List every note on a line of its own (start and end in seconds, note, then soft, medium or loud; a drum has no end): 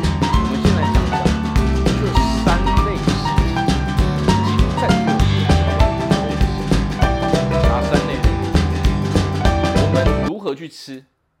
0.00 0.33 E2 medium
0.00 0.20 G2 medium
0.00 0.20 D3 medium
0.00 0.22 E3 medium
0.00 0.22 G3 medium
0.00 0.21 A#5 loud
0.00 snare medium
0.00 hi-hat pedal medium
0.05 0.21 B3 medium
0.05 0.20 G4 medium
0.21 0.33 G2 medium
0.21 0.33 D3 medium
0.21 0.34 E3 soft
0.21 0.34 G3 soft
0.21 0.34 B3 medium
0.21 0.33 G4 medium
0.21 0.34 A#5 loud
0.21 snare medium
0.29 0.32 B5 medium
0.33 0.64 D2 medium
0.33 0.52 D3 medium
0.33 0.62 D3 medium
0.33 0.53 F#3 medium
0.33 0.53 A3 medium
0.33 0.62 A3 loud
0.33 0.52 B3 medium
0.33 0.50 F#4 medium
0.33 0.81 C6 loud
0.33 kick loud
0.33 snare soft
0.44 snare soft
0.51 0.63 A3 soft
0.51 0.64 B3 soft
0.51 0.64 F#4 medium
0.51 snare soft
0.64 0.94 F#2 loud
0.64 0.81 D3 medium
0.64 0.83 F#3 medium
0.64 0.83 A3 medium
0.64 0.82 A3 medium
0.64 0.84 B3 medium
0.64 0.82 F#4 medium
0.64 snare loud
0.64 hi-hat pedal medium
0.82 0.94 D3 medium
0.82 0.94 A3 medium
0.82 0.94 B3 medium
0.82 0.95 F#4 medium
0.82 1.12 A#5 loud
0.82 snare soft
0.87 0.94 A3 soft
0.94 1.24 E2 medium
0.94 1.13 D3 medium
0.94 1.23 D3 medium
0.94 1.13 F#3 medium
0.94 1.14 A3 medium
0.94 1.14 B3 medium
0.94 1.23 B3 medium
0.94 1.12 F#4 medium
0.94 kick loud
0.94 snare soft
1.05 snare soft
1.12 1.26 B3 soft
1.12 1.25 F#4 medium
1.12 1.69 F#5 medium
1.12 1.72 A5 loud
1.12 snare soft
1.17 1.25 A3 soft
1.25 1.55 D2 medium
1.25 1.42 D3 medium
1.25 1.44 F#3 medium
1.25 1.42 A3 medium
1.25 1.45 A3 medium
1.25 1.44 B3 medium
1.25 1.42 F#4 medium
1.25 snare loud
1.25 hi-hat pedal medium
1.43 1.55 D3 medium
1.43 1.55 A3 medium
1.43 1.56 B3 medium
1.43 1.55 F#4 medium
1.43 snare soft
1.47 1.56 A3 soft
1.56 1.85 C2 medium
1.56 1.74 C3 loud
1.56 1.84 C3 medium
1.56 1.75 E3 medium
1.56 1.84 G3 medium
1.56 1.75 A3 loud
1.56 1.74 E4 loud
1.56 1.72 G4 loud
1.56 kick loud
1.56 snare soft
1.65 snare soft
1.73 1.86 A3 medium
1.73 1.86 E4 medium
1.73 1.85 G4 medium
1.73 snare soft
1.85 2.15 B1 loud
1.85 2.03 C3 medium
1.85 2.04 E3 medium
1.85 2.03 G3 medium
1.85 2.05 A3 medium
1.85 2.05 E4 medium
1.85 2.03 G4 medium
1.85 snare loud
1.85 hi-hat pedal medium
2.04 2.15 C3 medium
2.04 2.15 G3 medium
2.04 2.16 E4 medium
2.04 2.16 G4 medium
2.04 snare soft
2.08 2.15 A3 medium
2.15 2.46 A1 medium
2.15 2.34 C3 medium
2.15 2.45 C3 loud
2.15 2.35 E3 medium
2.15 2.35 A3 medium
2.15 2.45 A3 medium
2.15 2.34 E4 medium
2.15 2.32 G4 medium
2.15 2.63 A#5 loud
2.15 kick loud
2.15 snare soft
2.34 2.46 A3 soft
2.34 2.46 E4 soft
2.34 2.46 G4 medium
2.34 snare soft
2.45 2.76 F#1 medium
2.45 2.64 C3 medium
2.45 2.65 E3 medium
2.45 2.64 G3 medium
2.45 2.65 A3 medium
2.45 2.65 E4 medium
2.45 2.63 G4 medium
2.45 snare loud
2.45 hi-hat pedal medium
2.64 2.76 C3 medium
2.64 2.76 G3 medium
2.64 2.78 A3 soft
2.64 2.77 E4 medium
2.64 2.76 G4 medium
2.64 2.77 A#5 loud
2.64 snare soft
2.73 2.95 G2 medium
2.73 2.96 D3 medium
2.73 2.76 C#6 medium
2.73 kick loud
2.73 snare soft
2.77 3.07 G1 medium
2.77 3.06 G2 medium
2.77 3.06 D3 medium
2.77 2.96 E3 medium
2.77 2.96 G3 medium
2.77 2.95 B3 medium
2.77 2.94 G4 medium
2.77 3.25 D6 loud
2.95 3.05 E3 soft
2.95 3.07 G3 medium
2.95 3.08 B3 medium
2.95 3.07 G4 medium
2.95 snare soft
3.02 snare soft
3.06 3.24 A1 loud
3.06 3.24 G2 medium
3.06 3.24 D3 medium
3.06 3.25 E3 medium
3.06 3.26 G3 medium
3.06 3.25 B3 medium
3.06 3.24 G4 medium
3.06 snare loud
3.06 hi-hat pedal medium
3.25 3.37 G2 medium
3.25 3.37 D3 medium
3.25 3.36 E3 soft
3.25 3.37 G3 soft
3.25 3.37 B3 medium
3.25 3.37 G4 medium
3.25 3.55 A#5 loud
3.25 muted upright bass stroke soft
3.25 snare soft
3.36 3.67 B1 medium
3.36 3.56 G2 medium
3.36 3.66 G2 medium
3.36 3.56 D3 medium
3.36 3.56 E3 medium
3.36 3.66 E3 loud
3.36 3.56 G3 medium
3.36 3.55 B3 medium
3.36 3.54 G4 medium
3.36 kick loud
3.36 snare soft
3.56 3.65 E3 soft
3.56 3.67 G3 soft
3.56 3.68 B3 medium
3.56 3.68 G4 medium
3.56 3.97 G5 loud
3.56 snare soft
3.66 3.97 C2 medium
3.66 3.85 G2 medium
3.66 3.85 D3 medium
3.66 3.86 E3 medium
3.66 3.87 G3 medium
3.66 3.85 B3 medium
3.66 3.84 G4 medium
3.66 snare loud
3.66 hi-hat pedal medium
3.86 3.98 G2 medium
3.86 3.97 D3 medium
3.86 3.97 E3 soft
3.86 3.98 G3 medium
3.86 3.98 B3 soft
3.86 3.98 G4 soft
3.86 snare soft
3.97 4.27 D2 medium
3.97 4.16 D3 medium
3.97 4.26 D3 medium
3.97 4.17 F#3 medium
3.97 4.17 A3 loud
3.97 4.27 A3 medium
3.97 4.17 B3 medium
3.97 4.15 F#4 loud
3.97 kick medium
3.97 snare soft
4.16 4.29 A3 soft
4.16 4.29 B3 medium
4.16 4.28 F#4 medium
4.16 snare soft
4.22 snare soft
4.28 4.58 G2 medium
4.28 4.46 D3 medium
4.28 4.47 F#3 medium
4.28 4.46 A3 medium
4.28 4.48 A3 medium
4.28 4.48 B3 medium
4.28 4.45 F#4 medium
4.28 4.47 A#5 loud
4.28 snare loud
4.28 hi-hat pedal medium
4.42 4.45 B5 medium
4.46 4.58 D3 medium
4.46 4.58 A3 medium
4.46 4.59 A3 soft
4.46 4.58 B3 medium
4.46 4.59 F#4 medium
4.46 4.76 C6 medium
4.46 snare soft
4.58 4.88 F#2 medium
4.58 4.77 D3 medium
4.58 4.87 D3 medium
4.58 4.78 F#3 medium
4.58 4.78 A3 medium
4.58 4.87 B3 medium
4.58 4.77 B3 medium
4.58 4.75 F#4 medium
4.58 kick loud
4.58 snare soft
4.69 snare soft
4.77 4.89 A3 soft
4.77 4.90 B3 medium
4.77 4.89 F#4 medium
4.77 4.89 A#5 loud
4.77 snare soft
4.89 5.18 A2 medium
4.89 5.06 D3 medium
4.89 5.08 F#3 medium
4.89 5.06 A3 medium
4.89 5.08 A3 medium
4.89 5.09 B3 medium
4.89 5.06 F#4 medium
4.89 5.07 F5 loud
4.89 snare loud
4.89 hi-hat pedal medium
5.07 5.18 D3 medium
5.07 5.19 A3 medium
5.07 5.20 A3 soft
5.07 5.20 B3 soft
5.07 5.20 F#4 medium
5.07 5.19 G5 loud
5.07 snare medium
5.19 5.47 G2 medium
5.19 5.38 G2 medium
5.19 5.49 G2 medium
5.19 5.38 D3 medium
5.19 5.48 D3 medium
5.19 5.39 E3 medium
5.19 5.38 G3 medium
5.19 5.37 B3 medium
5.19 5.36 G4 medium
5.19 kick loud
5.19 snare soft
5.19 crash medium
5.37 5.48 E3 medium
5.37 5.50 G3 medium
5.37 5.50 B3 medium
5.37 5.49 G4 medium
5.37 snare soft
5.45 5.48 F#5 medium
5.45 5.67 G5 loud
5.49 5.80 E2 loud
5.49 5.67 G2 medium
5.49 5.67 D3 medium
5.49 5.68 E3 medium
5.49 5.69 G3 medium
5.49 5.68 B3 medium
5.49 5.66 G4 medium
5.49 5.66 D5 medium
5.49 snare loud
5.49 hi-hat pedal medium
5.67 5.79 G2 medium
5.67 5.80 D3 medium
5.67 5.80 G3 medium
5.67 5.80 B3 soft
5.67 5.80 G4 medium
5.67 5.79 D5 medium
5.67 5.80 G5 medium
5.67 snare soft
5.72 5.79 E3 soft
5.79 6.10 C2 medium
5.79 5.98 G2 medium
5.79 6.08 G2 medium
5.79 5.99 D3 medium
5.79 6.08 E3 medium
5.79 5.99 E3 medium
5.79 5.99 G3 medium
5.79 5.98 B3 medium
5.79 5.96 G4 medium
5.79 5.97 E5 loud
5.79 5.98 A5 loud
5.79 kick loud
5.79 snare soft
5.98 6.08 E3 soft
5.98 6.10 G3 soft
5.98 6.11 B3 medium
5.98 6.10 G4 medium
5.98 6.10 E5 medium
5.98 6.11 A5 medium
5.98 snare soft
6.10 6.41 D2 medium
6.10 6.27 G2 medium
6.10 6.27 D3 medium
6.10 6.29 E3 medium
6.10 6.30 G3 medium
6.10 6.29 B3 medium
6.10 6.28 G4 medium
6.10 6.39 D5 medium
6.10 6.40 G5 medium
6.10 snare loud
6.10 hi-hat pedal medium
6.29 6.40 G2 medium
6.29 6.40 D3 medium
6.29 6.41 E3 soft
6.29 6.41 G3 soft
6.29 6.41 B3 soft
6.29 6.41 G4 medium
6.29 snare soft
6.35 snare soft
6.41 6.71 G1 medium
6.41 6.60 G2 medium
6.41 6.69 G2 medium
6.41 6.60 D3 medium
6.41 6.70 D3 medium
6.41 6.60 E3 medium
6.41 6.60 G3 medium
6.41 6.58 B3 medium
6.41 6.57 G4 medium
6.41 kick loud
6.41 snare soft
6.58 6.71 G3 medium
6.58 6.71 B3 medium
6.58 6.71 G4 medium
6.58 snare soft
6.62 6.69 E3 medium
6.66 snare soft
6.70 6.89 A1 loud
6.70 6.89 G2 medium
6.70 6.89 D3 medium
6.70 6.90 E3 medium
6.70 6.90 G3 medium
6.70 6.90 B3 medium
6.70 6.89 G4 medium
6.70 snare loud
6.70 hi-hat pedal medium
6.90 7.01 G2 medium
6.90 7.01 D3 medium
6.90 7.01 E3 soft
6.90 7.01 G3 medium
6.90 7.02 B3 medium
6.90 7.02 G4 medium
6.90 muted upright bass stroke soft
6.90 snare soft
6.99 7.32 B1 medium
6.99 7.20 G2 medium
6.99 7.30 G2 medium
6.99 7.20 D3 medium
6.99 7.21 E3 medium
6.99 7.30 E3 loud
6.99 7.21 G3 medium
6.99 7.20 D5 medium
6.99 7.01 F#5 medium
6.99 kick loud
6.99 snare soft
7.03 7.19 B3 medium
7.03 7.19 G4 medium
7.03 7.21 G5 loud
7.20 7.31 E3 soft
7.20 7.32 G3 soft
7.20 7.32 B3 medium
7.20 7.32 G4 medium
7.20 7.32 D5 medium
7.20 7.33 G5 medium
7.20 snare soft
7.27 snare soft
7.32 7.62 C2 medium
7.32 7.49 G2 medium
7.32 7.49 D3 medium
7.32 7.51 E3 medium
7.32 7.51 G3 medium
7.32 7.50 B3 medium
7.32 7.50 G4 medium
7.32 7.49 B4 medium
7.32 7.51 E5 medium
7.32 snare loud
7.32 hi-hat pedal medium
7.51 7.61 G2 medium
7.51 7.62 D3 medium
7.51 7.63 G3 soft
7.51 7.63 B3 medium
7.51 7.63 G4 medium
7.51 7.62 B4 medium
7.51 7.63 E5 loud
7.51 snare soft
7.58 snare soft
7.63 7.93 D2 medium
7.63 7.82 G2 medium
7.63 7.91 G2 medium
7.63 7.91 D3 medium
7.63 7.82 D3 medium
7.63 7.82 E3 medium
7.63 7.83 G3 medium
7.63 7.82 B3 medium
7.63 7.80 G4 medium
7.63 7.80 A#4 medium
7.63 7.81 D5 loud
7.63 kick medium
7.63 snare soft
7.81 7.92 E3 soft
7.81 7.93 G3 medium
7.81 7.94 B3 medium
7.81 7.93 G4 medium
7.81 7.93 A#4 medium
7.81 7.93 D5 medium
7.81 snare soft
7.93 8.11 E2 loud
7.93 8.10 G2 medium
7.93 8.10 D3 loud
7.93 8.12 E3 medium
7.93 8.11 G3 medium
7.93 8.10 B3 medium
7.93 8.09 G4 medium
7.93 8.82 B4 medium
7.93 snare loud
7.93 hi-hat pedal medium
8.10 8.22 G2 medium
8.10 8.23 D3 medium
8.10 8.22 E3 soft
8.10 8.23 G3 soft
8.10 8.23 B3 medium
8.10 8.23 G4 medium
8.10 muted upright bass stroke soft
8.10 snare soft
8.23 8.53 F#2 medium
8.23 8.42 G2 medium
8.23 8.52 G2 medium
8.23 8.42 D3 medium
8.23 8.42 E3 medium
8.23 8.52 E3 medium
8.23 8.42 G3 medium
8.23 8.42 B3 medium
8.23 8.41 G4 medium
8.23 kick loud
8.23 snare soft
8.42 8.51 E3 soft
8.42 8.52 G3 soft
8.42 8.54 B3 medium
8.42 8.54 G4 medium
8.42 snare soft
8.52 8.83 E2 medium
8.52 8.71 G2 medium
8.52 8.71 D3 medium
8.52 8.72 E3 medium
8.52 8.71 G3 medium
8.52 8.70 B3 medium
8.52 8.69 G4 medium
8.52 snare loud
8.52 hi-hat pedal medium
8.70 8.83 G2 medium
8.70 8.83 D3 medium
8.70 8.83 E3 soft
8.70 8.84 G3 medium
8.70 8.84 B3 medium
8.70 8.83 G4 medium
8.70 snare soft
8.83 9.02 G2 medium
8.83 9.12 G2 medium
8.83 9.14 G2 medium
8.83 9.12 D3 medium
8.83 9.03 D3 medium
8.83 9.03 E3 medium
8.83 9.03 G3 medium
8.83 9.02 B3 medium
8.83 9.01 G4 loud
8.83 kick loud
8.83 snare soft
9.02 9.12 E3 medium
9.02 9.13 G3 medium
9.02 9.15 B3 medium
9.02 9.14 G4 medium
9.02 snare soft
9.10 9.32 E3 medium
9.10 snare soft
9.14 9.44 F#2 loud
9.14 9.31 G2 medium
9.14 9.31 D3 medium
9.14 9.33 G3 medium
9.14 9.32 B3 medium
9.14 9.31 G4 medium
9.14 snare loud
9.14 hi-hat pedal medium
9.32 9.44 G2 medium
9.32 9.44 D3 medium
9.32 9.45 E3 soft
9.32 9.45 G3 medium
9.32 9.45 B3 medium
9.32 9.45 G4 medium
9.32 snare soft
9.41 9.43 F#5 medium
9.45 9.75 E2 medium
9.45 9.64 G2 medium
9.45 9.73 G2 medium
9.45 9.64 D3 medium
9.45 9.73 E3 medium
9.45 9.64 E3 medium
9.45 9.64 G3 medium
9.45 9.63 B3 medium
9.45 9.62 G4 medium
9.45 9.62 D5 loud
9.45 9.62 G5 loud
9.45 kick loud
9.45 snare medium
9.63 9.76 B3 medium
9.63 9.75 G4 medium
9.63 9.74 D5 medium
9.63 9.75 G5 loud
9.63 snare medium
9.67 9.75 E3 soft
9.75 9.92 G2 medium
9.75 10.05 G2 medium
9.75 9.92 D3 medium
9.75 9.94 E3 medium
9.75 9.95 G3 medium
9.75 9.95 B3 medium
9.75 9.91 B4 medium
9.75 9.92 E5 medium
9.75 snare medium
9.75 hi-hat pedal medium
9.79 9.94 G4 medium
9.92 10.05 G2 medium
9.92 10.05 D3 medium
9.92 10.07 G4 medium
9.92 10.04 B4 medium
9.92 10.05 E5 loud
9.92 snare medium
9.97 10.06 E3 soft
9.97 10.08 G3 medium
9.97 10.07 B3 medium
10.05 10.28 C2 medium
10.05 10.28 C3 medium
10.05 10.25 C3 medium
10.05 10.25 E3 medium
10.05 10.28 G3 medium
10.05 10.26 A3 medium
10.05 10.25 E4 medium
10.05 10.23 G4 medium
10.05 10.22 A4 medium
10.05 10.21 D5 medium
10.05 kick loud
10.05 snare soft
10.23 10.28 G4 medium
10.23 10.28 A4 medium
10.23 10.28 D5 medium
10.23 snare soft